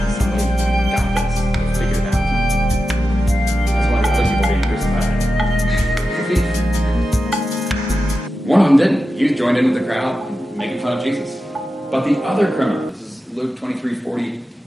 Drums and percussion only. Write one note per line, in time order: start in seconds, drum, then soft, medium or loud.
0.20 kick medium
0.20 shaker medium
0.39 closed hi-hat medium
0.39 shaker medium
0.58 closed hi-hat medium
0.58 shaker soft
0.97 kick loud
0.97 shaker medium
1.17 closed hi-hat medium
1.17 low woodblock medium
1.17 shaker medium
1.36 closed hi-hat soft
1.36 shaker soft
1.54 finger snap medium
1.54 kick medium
1.74 shaker medium
1.94 closed hi-hat medium
1.94 shaker medium
2.12 kick loud
2.12 closed hi-hat medium
2.12 shaker medium
2.50 shaker medium
2.70 kick soft
2.70 closed hi-hat medium
2.70 shaker soft
2.89 finger snap medium
2.89 closed hi-hat medium
2.89 shaker medium
3.28 kick medium
3.28 shaker medium
3.47 closed hi-hat medium
3.47 shaker medium
3.66 closed hi-hat medium
3.66 shaker soft
4.04 low woodblock medium
4.04 shaker medium
4.14 shaker medium
4.25 kick medium
4.25 closed hi-hat medium
4.43 closed hi-hat medium
4.43 low woodblock medium
4.43 shaker soft
4.63 finger snap medium
4.81 shaker medium
5.01 closed hi-hat medium
5.01 shaker medium
5.20 closed hi-hat medium
5.20 shaker soft
5.40 low woodblock medium
5.59 shaker medium
5.78 kick medium
5.78 closed hi-hat medium
5.78 shaker medium
5.97 finger snap medium
5.97 closed hi-hat medium
5.97 shaker soft
6.36 kick medium
6.36 shaker medium
6.54 closed hi-hat medium
6.54 shaker medium
6.73 closed hi-hat medium
6.73 shaker soft
7.12 kick loud
7.12 shaker medium
7.32 closed hi-hat medium
7.32 low woodblock medium
7.32 shaker soft
7.37 shaker soft
7.42 shaker soft
7.47 shaker soft
7.50 closed hi-hat medium
7.50 shaker soft
7.56 shaker soft
7.61 shaker soft
7.66 shaker soft
7.70 finger snap medium
7.70 kick medium
7.90 shaker medium
8.09 closed hi-hat medium
8.09 shaker medium
8.66 shaker medium
8.86 shaker soft
9.43 shaker medium
9.53 shaker soft
9.81 shaker soft
10.20 low woodblock medium
10.20 shaker medium
10.39 shaker medium
10.59 low woodblock medium
10.59 shaker soft
10.97 shaker medium
11.17 shaker soft
11.36 shaker soft
11.55 low woodblock medium
11.75 shaker medium
11.94 shaker medium
12.14 shaker soft
12.52 shaker medium
12.70 shaker soft